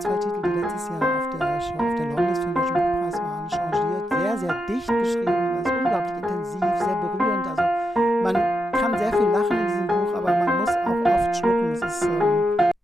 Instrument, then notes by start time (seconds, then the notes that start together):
grand piano
0.05 G#3 G#4 G#5
0.43 F3 F4 F5
0.63 G#3 G#4 G#5
1.01 C4 C5 C6
1.40 F4 F5 F6
1.79 A#3 A#4 A#5
2.17 F3 F4 F5
2.56 C4 C5 C6
2.75 F3 F4 F5
3.13 G#3 G#4 G#5
3.52 F3 F4 F5
3.72 G#3 G#4 G#5
4.11 C4 C5 C6
4.49 F4 F5 F6
4.88 A#3 A#4 A#5
5.27 F3 F4 F5
5.65 C4 C5 C6
5.85 F3 F4 F5
6.23 G#3 G#4 G#5
6.62 F3 F4 F5
6.80 G#3 G#4 G#5
7.20 C4 C5 C6
7.58 F4 F5 F6
7.96 A#3 A#4 A#5
8.35 F3 F4 F5
8.73 C4 C5 C6
8.93 F3 F4 F5
9.12 G#3 G#4 G#5
9.50 F3 F4 F5
9.89 G#3 G#4 G#5
10.27 F3 F4 F5
10.47 C4 C5 C6
10.67 F4 F5 F6
10.86 A#3 A#4 A#5
11.05 F3 F4 F5
11.43 A#3 A#4 A#5
11.82 F4 F5 F6
12.01 F3 F4 F5
12.20 G#3 G#4 G#5
12.59 F3 F4 F5